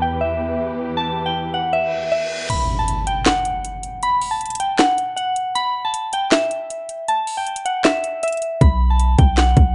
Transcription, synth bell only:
0.02 G5
0.21 E5
0.97 A5
1.26 G5
1.54 F#5
1.73 E5
2.12 E5
2.50 B5
2.79 A5
3.07 G5
3.26 F#5
4.03 B5
4.31 A5
4.60 G5
4.79 F#5
5.16 F#5
5.55 B5
5.85 A5
6.13 G5
6.32 E5
7.08 A5
7.37 G5
7.65 F#5
7.84 E5
8.23 E5
8.61 B5
8.90 A5
9.18 G5
9.38 F#5

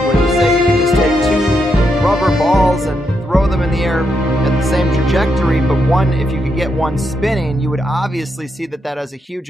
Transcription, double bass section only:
0.15 C2
0.68 C2
0.94 C2
1.21 C2
1.48 C2
1.74 A#1
2.27 A#1
2.55 A#1
2.81 A#1
3.08 A#1
3.35 C2

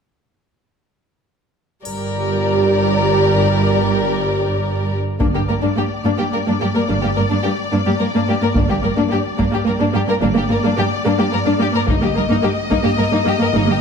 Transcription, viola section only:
1.85 G3 G4
5.20 A#3
5.34 A#3
5.48 A#3
5.63 A#3
5.76 A#3
6.05 A#3
6.18 A#3
6.33 A#3
6.46 A#3
6.61 A#3
6.75 A#3
6.89 A#3
7.03 A#3
7.16 A#3
7.30 A#3
7.45 A#3
7.72 A#3
7.87 A#3
8.01 A#3
8.15 A#3
8.28 A#3
8.42 A#3
8.55 A#3
8.70 A#3
8.83 A#3
8.97 A#3
9.10 A#3
9.38 A#3
9.51 A#3
9.65 A#3
9.80 A#3
9.93 A#3
10.08 A#3
10.21 A#3
10.35 A#3
10.49 A#3
10.63 A#3
10.77 A#3
11.05 A#3
11.18 A#3
11.32 A#3
11.46 A#3
11.59 A#3
11.73 A#3
11.87 A#3
12.01 A#3
12.15 A#3
12.28 A#3
12.43 A#3
12.71 A#3
12.84 A#3
12.98 A#3
13.12 A#3
13.25 A#3
13.39 A#3
13.53 A#3
13.66 A#3

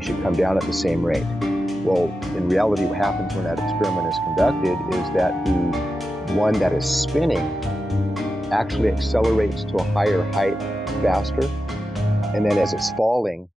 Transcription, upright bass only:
0.06 D#2
0.87 A#1
1.14 A#1
1.41 A#1
2.22 D2
3.03 A1
3.29 A1
3.56 A1
4.38 D2
5.19 D2
5.46 D2
5.73 D2
6.54 C2
7.35 G2
7.62 G2
7.90 G2
8.71 C#2
9.51 G#1
9.78 G#1
10.06 G#1
10.87 C#2
11.68 G#1
11.95 G#1
12.22 G#1

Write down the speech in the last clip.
should come down at the same rate. Well, in reality, what happens when that experiment is conducted is that the one that is spinning actually accelerates to a higher height faster. And then as it's falling,